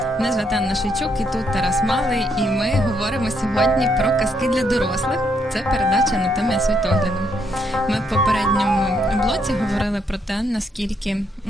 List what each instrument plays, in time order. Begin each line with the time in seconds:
Already playing: tanpura G2 C3
0.00 tanpura C2, bansuri E5, tabla na
0.21 bansuri E5, tabla na
0.43 bansuri F#5
0.53 tanpura G2
0.63 bansuri G5, tabla tin
0.86 bansuri G5 G#5
1.05 tanpura C3, tabla tin
1.26 tabla na
1.47 bansuri G5 G#5, tabla na, tabla ge
1.56 tanpura C3
1.89 bansuri F#5, tabla na, tabla ge
2.08 tanpura C2, tabla te
2.31 bansuri E5, tabla te
2.42 tabla te
2.52 tabla ke
2.60 tanpura G2, tabla te
2.73 tanpura G2, bansuri C#5, tabla tin, tabla ge
3.16 tabla tin, tabla ge
3.24 tanpura C3
3.36 tabla na
3.57 bansuri E5, tabla na, tabla ge
3.76 tanpura C3, bansuri F#5
3.99 bansuri E5, tabla tin, tabla ge
4.20 tabla na
4.27 tanpura C2
4.32 bansuri C#5
4.41 bansuri C5, tabla te
4.52 tabla te
4.62 bansuri B4, tabla ke
4.73 tabla te
4.79 tanpura G2, bansuri C#5, tabla tin
5.03 bansuri C5, tabla na
5.24 tabla tin
5.31 tanpura C3
5.45 tabla na
5.66 bansuri G#5, tabla na, tabla ge
5.71 bansuri G5
5.83 tanpura C3
6.07 bansuri G5, tabla te
6.12 bansuri F#5
6.17 tabla te
6.27 tabla ke
6.37 tanpura C2, tabla te
6.48 bansuri E5, tabla tin, tabla ge
6.88 tanpura G2, bansuri C#5, tabla tin, tabla ge
7.32 tabla tin, tabla ge
7.40 tanpura C3
7.53 tabla na
7.74 tabla na, tabla ge
7.92 tanpura C3
8.15 bansuri C#6, tabla tin, tabla ge
8.24 bansuri C6
8.35 bansuri B5, tabla na
8.41 tanpura C2, bansuri C#6
8.46 tabla ke
8.55 bansuri B5, tabla na
8.65 bansuri G#5
8.76 bansuri G5, tabla na
8.88 tanpura G2, bansuri F#5
8.97 bansuri E5, tabla tin
9.08 bansuri G5
9.17 bansuri F#5, tabla na
9.30 bansuri E5
9.38 tanpura C3, bansuri C#5, tabla tin
9.49 bansuri C5
9.60 tabla na
9.77 bansuri G5